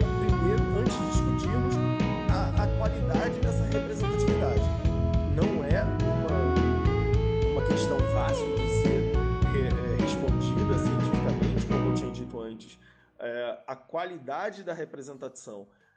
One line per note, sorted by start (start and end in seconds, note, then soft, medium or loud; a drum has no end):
0.00 0.21 A#1 loud
0.00 0.13 E3 medium
0.00 0.13 A3 medium
0.00 0.14 C#4 medium
0.00 0.14 E4 medium
0.00 0.14 A4 medium
0.00 kick loud
0.00 open hi-hat medium
0.00 ride medium
0.04 0.31 F#4 loud
0.28 0.60 B1 loud
0.28 0.70 D#3 loud
0.28 0.70 F#3 loud
0.28 0.71 B3 medium
0.28 0.71 D#4 medium
0.28 0.71 F#4 loud
0.28 kick loud
0.28 hi-hat pedal medium
0.28 ride medium
0.32 0.84 F#4 loud
0.58 kick medium
0.58 ride medium
0.72 0.82 A1 medium
0.85 1.06 D#3 medium
0.85 1.07 F#3 medium
0.85 1.07 B3 medium
0.85 0.96 D#4 medium
0.85 1.07 D#4 medium
0.85 1.48 D#4 loud
0.85 1.07 F#4 medium
0.85 0.97 F#4 medium
0.85 0.97 B4 medium
0.85 snare loud
0.85 ride medium
1.00 muted fingered electric bass stroke soft
1.00 snare soft
1.13 1.35 B1 loud
1.13 1.35 D#3 medium
1.13 1.35 F#3 medium
1.13 1.35 B3 medium
1.13 1.36 D#4 medium
1.13 1.36 F#4 medium
1.13 kick medium
1.13 ride medium
1.42 1.64 F#1 medium
1.42 1.84 D#3 medium
1.42 1.84 F#3 medium
1.42 1.85 B3 medium
1.42 1.85 D#4 medium
1.42 1.85 F#4 medium
1.42 ride medium
1.47 1.76 F#4 medium
1.71 1.92 B2 loud
1.71 2.33 D#4 loud
1.71 ride medium
1.98 2.11 B1 medium
1.98 2.41 D#3 medium
1.98 2.41 F#3 medium
1.98 2.42 B3 medium
1.98 2.42 D#4 medium
1.98 2.10 D#4 medium
1.98 2.11 F#4 medium
1.98 2.42 G#4 medium
1.98 2.11 B4 medium
1.98 snare loud
1.98 ride medium
2.29 2.49 G#1 medium
2.29 2.52 C#4 medium
2.29 kick loud
2.29 ride medium
2.52 2.98 E3 medium
2.52 2.98 A3 medium
2.52 2.62 D#4 medium
2.56 2.88 A1 loud
2.56 2.99 C#4 medium
2.56 2.99 E4 medium
2.56 2.99 A4 loud
2.56 kick medium
2.56 ride medium
2.60 3.04 C#4 medium
2.85 kick medium
2.85 ride medium
3.00 3.10 B1 loud
3.00 3.45 B3 medium
3.13 3.34 E3 medium
3.13 3.35 A3 medium
3.13 3.35 C#4 medium
3.13 3.24 C#4 medium
3.13 3.35 E4 medium
3.13 3.25 E4 loud
3.13 3.35 A4 medium
3.13 3.25 A4 loud
3.13 snare loud
3.13 ride medium
3.28 muted fingered electric bass stroke medium
3.28 snare soft
3.41 3.74 A1 loud
3.41 3.63 E3 medium
3.41 3.63 A3 medium
3.41 3.63 C#4 medium
3.41 3.72 C#4 medium
3.41 3.63 E4 medium
3.41 3.64 A4 medium
3.41 kick medium
3.41 ride medium
3.69 4.12 E3 medium
3.69 4.12 A3 medium
3.69 4.12 C#4 medium
3.69 4.12 E4 medium
3.69 4.13 A4 medium
3.69 ride medium
3.74 3.86 C#4 medium
4.00 4.10 B1 loud
4.00 4.60 G#4 loud
4.00 ride medium
4.14 4.24 A1 medium
4.27 4.49 E1 medium
4.27 4.70 E3 medium
4.27 4.70 A3 medium
4.27 4.38 C#4 medium
4.27 4.70 C#4 medium
4.27 4.38 E4 medium
4.27 4.70 E4 medium
4.27 4.39 A4 loud
4.27 4.71 A4 medium
4.27 snare loud
4.27 ride medium
4.57 4.77 D#1 loud
4.57 4.78 E4 medium
4.57 kick loud
4.57 open hi-hat medium
4.57 ride medium
4.78 4.87 D#4 medium
4.83 5.16 E1 loud
4.83 5.26 E3 loud
4.83 5.26 G#3 medium
4.83 5.27 B3 medium
4.83 5.27 E4 loud
4.83 5.28 E4 medium
4.83 5.27 G#4 loud
4.83 kick medium
4.83 hi-hat pedal medium
4.83 ride medium
5.13 kick medium
5.13 ride medium
5.28 5.38 F#1 loud
5.40 5.62 E3 loud
5.40 5.62 G#3 medium
5.40 5.63 B3 medium
5.40 5.52 B3 medium
5.40 5.63 E4 medium
5.40 5.53 E4 loud
5.40 5.63 G#4 loud
5.40 5.53 G#4 loud
5.40 snare loud
5.40 ride medium
5.57 muted fingered electric bass stroke soft
5.70 5.91 G#1 loud
5.70 5.91 E3 medium
5.70 5.91 G#3 medium
5.70 5.91 B3 medium
5.70 5.92 E4 medium
5.70 5.99 E4 medium
5.70 5.92 G#4 medium
5.70 kick medium
5.70 ride medium
5.86 5.99 D#4 medium
5.86 5.99 F#4 medium
5.98 6.20 B1 medium
5.98 6.41 E3 medium
5.98 6.41 G#3 medium
5.98 6.41 B3 medium
5.98 6.41 E4 medium
5.98 6.13 E4 medium
5.98 6.32 E4 medium
5.98 6.41 G#4 medium
5.98 6.13 G#4 medium
5.98 ride medium
6.14 6.27 G#4 medium
6.14 6.27 B4 medium
6.28 6.49 E2 loud
6.28 6.41 E4 medium
6.28 6.86 F#4 loud
6.28 6.42 G#4 medium
6.28 ride medium
6.43 6.83 C#4 medium
6.43 6.83 E4 medium
6.56 6.77 E1 loud
6.56 6.83 E3 medium
6.56 6.85 G#3 medium
6.56 6.66 B3 medium
6.56 6.85 B3 medium
6.56 6.67 E4 medium
6.56 6.84 E4 medium
6.56 6.67 G#4 medium
6.56 6.86 G#4 medium
6.56 snare loud
6.56 ride medium
6.85 7.37 A1 loud
6.85 7.53 E3 medium
6.85 7.53 A3 medium
6.85 7.53 C#4 medium
6.85 7.54 E4 medium
6.85 7.17 G#4 loud
6.85 7.54 A4 medium
6.85 kick loud
6.85 ride medium
7.13 7.60 A4 loud
7.13 kick loud
7.13 ride medium
7.42 kick medium
7.42 ride medium
7.56 7.67 G#1 medium
7.56 8.02 B4 loud
7.70 7.91 E3 medium
7.70 7.91 A3 medium
7.70 7.80 C#4 loud
7.70 7.91 C#4 medium
7.70 7.81 E4 loud
7.70 7.91 E4 medium
7.70 7.81 A4 loud
7.70 7.92 A4 medium
7.70 snare loud
7.70 ride medium
7.85 muted fingered electric bass stroke soft
7.98 8.30 A1 loud
7.98 8.20 E3 medium
7.98 8.20 A3 medium
7.98 8.20 C#4 medium
7.98 8.20 E4 medium
7.98 8.21 A4 medium
7.98 8.32 C#5 loud
7.98 kick medium
7.98 ride medium
8.27 8.69 E3 medium
8.27 8.69 A3 medium
8.27 8.69 C#4 medium
8.27 8.70 E4 medium
8.27 8.70 A4 medium
8.27 8.57 A4 loud
8.27 ride medium
8.56 8.66 G#1 medium
8.56 9.16 A4 loud
8.56 ride medium
8.71 8.81 A1 medium
8.84 9.05 A1 medium
8.84 9.26 E3 medium
8.84 9.26 A3 medium
8.84 8.94 C#4 medium
8.84 9.26 C#4 medium
8.84 8.95 E4 medium
8.84 9.27 E4 medium
8.84 8.95 A4 loud
8.84 9.27 A4 medium
8.84 snare loud
8.84 ride medium
9.13 9.34 A#1 loud
9.13 9.42 F#4 loud
9.13 kick medium
9.13 ride medium
9.41 9.73 B1 loud
9.41 9.83 D#3 loud
9.41 9.84 F#3 medium
9.41 9.84 B3 medium
9.41 9.84 D#4 medium
9.41 9.84 F#4 loud
9.41 9.74 F#4 loud
9.41 kick loud
9.41 ride medium
9.70 10.00 B3 medium
9.70 kick medium
9.70 ride medium
9.85 9.95 A1 medium
9.98 10.20 D#3 medium
9.98 10.20 F#3 medium
9.98 10.20 B3 medium
9.98 10.26 C#4 medium
9.98 10.09 D#4 medium
9.98 10.20 D#4 medium
9.98 10.09 F#4 medium
9.98 10.20 F#4 medium
9.98 10.09 B4 medium
9.98 snare loud
9.98 ride medium
10.14 muted fingered electric bass stroke soft
10.27 10.57 B1 medium
10.27 10.48 D#3 medium
10.27 10.49 F#3 medium
10.27 10.49 B3 medium
10.27 10.49 D#4 medium
10.27 11.39 D#4 medium
10.27 10.49 F#4 medium
10.27 kick medium
10.27 ride medium
10.56 10.76 F#1 medium
10.56 10.98 D#3 medium
10.56 10.98 F#3 medium
10.56 10.98 B3 medium
10.56 10.98 D#4 medium
10.56 10.99 G#4 medium
10.56 snare medium
10.71 10.84 D#4 medium
10.71 10.84 F#4 medium
10.71 snare medium
10.85 11.05 B2 loud
10.85 10.99 F#4 medium
10.85 10.98 A4 medium
10.85 snare medium
10.99 11.67 G#4 medium
10.99 11.67 B4 medium
10.99 snare medium
11.12 11.34 B1 loud
11.12 11.54 D#3 medium
11.12 11.54 F#3 medium
11.12 11.55 B3 medium
11.12 11.22 D#4 medium
11.12 11.55 D#4 medium
11.12 11.23 F#4 medium
11.12 11.55 F#4 loud
11.12 11.23 B4 loud
11.12 snare loud
11.28 snare medium
11.41 11.62 A#1 loud
11.41 snare loud
11.56 snare medium
11.69 11.96 B1 loud
11.69 11.97 F#3 medium
11.69 11.97 B3 medium
11.69 11.86 D#4 medium
11.69 11.97 D#4 medium
11.69 11.87 F#4 medium
11.69 11.97 F#4 medium
11.69 11.87 B4 loud
11.69 snare medium